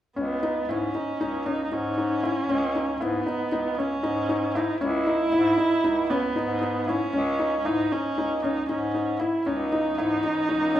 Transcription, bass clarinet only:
0.18 0.60 C#2 medium
0.70 0.91 G#2 medium
1.20 1.63 C#2 medium
1.72 2.36 G#2 medium
2.49 2.92 C#2 medium
3.01 3.22 G#2 medium
3.51 3.95 C#2 medium
4.04 4.68 G#2 medium
4.81 5.24 C#2 medium
5.34 5.55 G#2 medium
5.85 6.28 C#2 medium
6.36 7.01 G#2 medium
7.15 7.57 C#2 medium
7.66 7.87 G#2 medium
8.17 8.60 C#2 medium
8.69 9.33 G#2 medium
9.47 9.90 C#2 medium
9.98 10.20 G#2 medium
10.52 10.79 C#2 medium

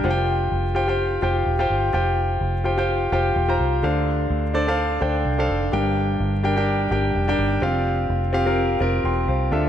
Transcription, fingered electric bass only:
0.04 0.48 F1 loud
0.52 1.19 F1 medium
1.22 1.45 F1 loud
1.46 1.68 E1 medium
1.70 1.92 G1 medium
1.94 2.38 F1 loud
2.41 3.08 F1 medium
3.12 3.34 F1 medium
3.36 3.58 E1 loud
3.59 3.81 C2 medium
3.83 4.27 D2 medium
4.30 4.98 D2 loud
5.02 5.24 D2 loud
5.25 5.47 C2 medium
5.49 5.71 F1 medium
5.73 6.17 G1 loud
6.20 6.88 G1 loud
6.91 7.13 G1 loud
7.15 7.37 F1 medium
7.39 7.61 G1 medium
7.62 8.06 F1 loud
8.10 8.77 F1 loud
8.81 9.03 F1 loud
9.04 9.26 E1 medium
9.28 9.50 C2 medium
9.51 9.68 D2 medium

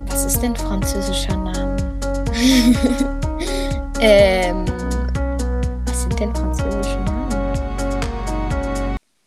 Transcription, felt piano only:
0.10 0.26 C#4 medium
0.35 0.50 A#3 medium
0.59 0.74 D#4 medium
0.82 1.14 C#4 medium
1.30 1.46 D#4 medium
1.54 1.86 C#4 medium
2.02 2.18 C#4 medium
2.27 2.42 A#3 medium
2.51 2.67 D#4 medium
2.75 3.06 C#4 medium
3.23 3.39 D#4 medium
3.47 3.78 C#4 medium
3.95 4.11 C#4 medium
4.19 4.35 A#3 medium
4.43 4.59 D#4 medium
4.68 4.99 B3 medium
5.15 5.31 C#4 medium
5.39 5.71 B3 medium
5.87 6.02 B3 medium
6.10 6.26 A#3 medium
6.34 6.50 D#4 medium
6.59 6.90 C#4 medium
7.07 7.22 D#4 medium
7.31 7.62 C#4 medium
7.78 7.94 C#4 medium
8.02 8.18 A#3 medium
8.27 8.43 D#4 medium
8.51 8.82 C#4 medium

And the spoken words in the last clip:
Was ist denn französischer Name? ähm, was sind denn französische Namen?